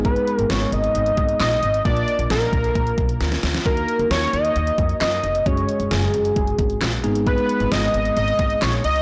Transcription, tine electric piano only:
\new Staff \with { instrumentName = "Tine electric piano" } { \time 4/4 \key aes \dorian \tempo 4 = 133 <aes ces' ees' aes'>2.~ <aes ces' ees' aes'>8 r8 | <bes d' f' bes'>1 | <bes ees' ges' bes'>1 | <aes des' ges' aes'>2.~ <aes des' ges' aes'>8 <aes ces' ees' aes'>8~ |
<aes ces' ees' aes'>2.~ <aes ces' ees' aes'>8 r8 | }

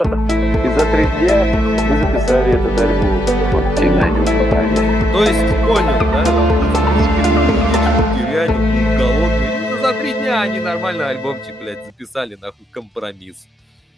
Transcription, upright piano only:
\new Staff \with { instrumentName = "Upright piano" } { \time 4/4 \key a \minor \tempo 4 = 121 a8 e'8 a8 a'8 a8 e'8 a8 a'8 | g8 b8 g8 d'8 g8 b8 g8 d'8 | a8 e'8 a8 a'8 a8 e'8 a8 a'8 | a8 f'8 a8 a'8 a8 f'8 a8 a'8 |
a8 r8 a8 r2 r8 | r1 | }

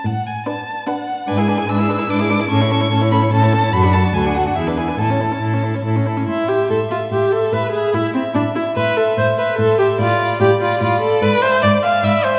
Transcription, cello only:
\new Staff \with { instrumentName = "Cello" } { \clef bass \time 3/4 \key a \major \tempo 4 = 146 a,4 r2 | gis,4 gis,4 gis,4 | a,4 a,4 a,4 | fis,4 d,4 e,4 |
a,4 a,4 a,4 | \key a \minor a,4 a,4 a,4 | a,4 a,4 a,4 | a,4 a,4 a,4 |
a,4 a,4 a,4 | gis,4 gis,4 gis,4 | }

